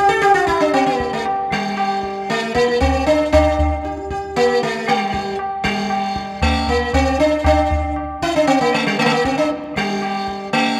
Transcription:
Already playing: G4
0.09 A4, tabla te
0.22 G4, tabla na
0.34 F4
0.47 E4, tabla ke
0.60 D4, tabla te
0.74 C4, tabla na
0.86 A#3
1.00 tabla ke
1.13 A3
1.25 tabla na
1.51 G3, tabla ke
1.77 G4, tabla na
2.03 tabla ke
2.29 A3, tabla te
2.42 tabla te
2.55 A#3, tabla ke
2.68 tabla te
2.81 C4, tabla na, tabla ge
3.07 D4, tabla te
3.33 D4, tabla na, tabla ge
3.59 tabla ge
3.85 G4, tabla te
3.97 tabla te
4.10 G4, tabla ke
4.24 tabla te
4.36 A#3, tabla na
4.61 A3, tabla te
4.88 G3, tabla na
5.12 G4, tabla ke
5.39 tabla na
5.64 G3, tabla ke
5.90 tabla na
6.16 tabla ke
6.42 A3, tabla na, tabla ge
6.67 A#3, tabla ge
6.93 C4, tabla na, tabla ge
7.19 D4, tabla te
7.44 D4, tabla na, tabla ge
7.71 tabla ge
7.96 tabla na
8.22 E4, tabla ke
8.36 D4
8.47 C4, tabla na
8.61 A#3
8.74 A3, tabla te
8.87 G3
8.99 A3 A#3, tabla na
9.06 A3
9.12 A#3
9.25 C4, tabla ke
9.38 D4
9.51 tabla te
9.64 tabla te
9.76 G3 G4, tabla ke
9.89 tabla te
10.02 G4, tabla na
10.28 tabla ke
10.53 A3, tabla na

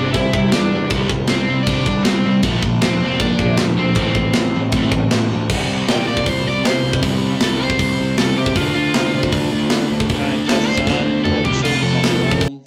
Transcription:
Already playing: G1 C3 G3 C4 D4 D5
0.13 C3 G3 E4 E5, kick, crash
0.33 C3 G3, kick
0.52 E2 C3 G3 D4 D5, snare, crash
0.75 C3 G3
0.90 C2 C3, kick, crash
0.94 G3 C4
1.09 C2 C3 G3, kick
1.27 C2 C4 C5, snare, crash
1.31 C3 G3
1.49 C2 C3 G3
1.63 C2 D5, crash
1.67 C3 G3 C4 D4, kick
1.86 C2 C3 G3, kick
2.03 C2 C3 G3 C4 C5, snare, crash
2.25 C2 C3 G3
2.43 A#1 A#2 F3 A#3, kick, crash
2.63 A#1 A#2 F3, kick
2.81 D2 A#2 F3 C4 C5, snare, crash
3.00 F1 A#2
3.04 F3 A#3
3.19 A#2 D4 D5, kick, crash
3.24 A#2 F3
3.39 A#2 F3, kick
3.57 D2 F3, snare, crash
3.61 A#2
3.78 A#2 F3 C4 C5
3.95 A1 A2 E3, kick, crash
3.99 A3
4.15 A1 A2 E3, kick
4.33 A1 E3, snare, crash
4.37 A2
4.54 A1 A2 E3
4.72 A1 A2 E3, kick, crash
4.76 A3
4.91 A1 A2 E3, kick
5.11 A1 A2 E3, snare, crash
5.31 D2 A2 E3
5.50 C2 C3 G3, kick, crash
5.55 C4
5.68 C2
5.88 A#2 G5, snare, open hi-hat
6.08 A#2 D5
6.17 kick
6.26 C2 C5, kick, open hi-hat
6.46 C2 D5
6.64 C3 C5, snare, open hi-hat
6.84 C2
6.93 kick
7.02 C2 C3 G3, kick, open hi-hat
7.06 C4
7.40 C2 A4, snare, open hi-hat
7.63 C5
7.70 kick
7.79 C2, kick, open hi-hat
8.00 C2
8.18 C2 A4, snare, open hi-hat
8.37 C3 G4
8.46 kick
8.55 D2 D3 A3 F4, kick, open hi-hat
8.60 D4
8.75 D2 F4
8.94 C3, snare, open hi-hat
9.14 C3
9.23 kick
9.32 D2, kick, open hi-hat
9.51 D2
9.70 D3, snare, open hi-hat
9.90 D2
10.00 kick
10.09 D2 D3, kick, open hi-hat
10.13 A3 D4
10.48 D2 A4, snare, open hi-hat
10.68 C5
10.77 kick
10.87 D2, kick, snare
11.06 D2
11.24 D2 A4, mid tom
11.44 F1 F2 C3 G4, floor tom
11.48 F3
11.63 F1 F4, crash
11.83 F1 A4
12.03 D2, snare, open hi-hat
12.21 D2
12.31 kick
12.41 F1, kick, open hi-hat

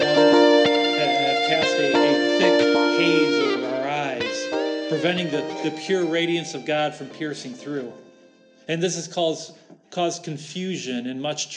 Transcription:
Already playing: D4 F4 A#4
0.01 D5
0.16 D4 F4 A#4
0.32 D4 F4 A#4
0.66 F5
1.63 C5
1.94 D4 F4 A#4 D5
2.42 D4 F4 A#4
2.59 A#4
2.74 D4 F4 A#4
4.21 C5
4.52 D#4 G4 A#4 D5
5.03 C5
5.18 D#5
5.33 D#4 G4 A#4
5.49 D#4 G4 A#4 G5
6.79 D#5
7.10 A3 C4 D#4 F4 C5 D5
7.58 A3 C4 D#4 F4 C5
7.76 C5
7.91 A3 C4 D#4 F4 C5
9.04 F5 A5
9.20 D5 F5
9.36 D5
9.53 A4 C5

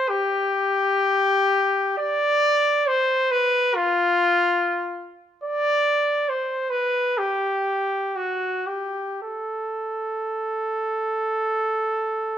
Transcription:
Already playing: C5
0.09 G4
1.98 D5
2.88 C5
3.31 B4
3.75 F4
5.43 D5
6.29 C5
6.70 B4
7.18 G4
8.16 F#4
8.67 G4
9.23 A4

